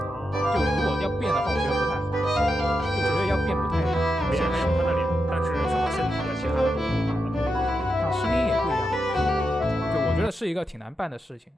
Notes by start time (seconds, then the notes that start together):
0.10 G1
0.32 B3 D4 G4 D5 D6
0.43 F5 F6
0.55 D2 G5 G6
0.65 G#5 G#6
0.77 B3 D4 G4 G5 G6
1.01 G1
1.22 B3 D4 G4 D5 D6
1.34 F5 F6
1.45 D2 G5 G6
1.57 G#5 G#6
1.68 B3 D4 G4 G5 G6
1.90 G1
2.12 B3 D4 G4 B4 B5
2.25 D#5 D#6
2.36 D2 F5 F6
2.48 G5
2.57 B3 D4 G4 F5 F6
2.81 G1 G5 G6
3.02 B3 D4 G4
3.27 D2
3.47 B3 D4 G4
3.71 E2 E4
3.83 F#4
3.93 B3 E4 G4
4.17 B1 D4
4.27 C4
4.38 B3 D4 E4 G4
4.50 E4
4.61 E2 C4
4.83 B3 E4 G4
5.07 E2
5.28 B3 E4 G4
5.52 D2 D4
5.64 F#4
5.72 A3 D4 F#4
5.86 E4
5.94 A1 F#4 G4
6.10 E4
6.18 A3 D4 F#4
6.42 D2 C4
6.54 C4
6.63 A3 D4 F#4
6.76 E4
6.88 A1
7.07 A3 D4 F#4
7.34 C2 D4 D5
7.45 F#4 F#5
7.54 G3 C4 E4
7.68 E4
7.79 G2 F#4 F#5
7.89 E4 E5
7.99 G3 C4 E4
8.08 F#4 F#5
8.24 C2 E4 E5
8.45 G3 C4 E4 E5
8.59 G4 G5
8.68 G2 A4 A5
8.90 G3 C4 D4 B4 B5
9.09 G5
9.15 D2 F#4 F#5
9.28 G4
9.37 A3 D4 F#4
9.60 A1 E4 E5
9.81 A3 D4 F#4
10.05 E2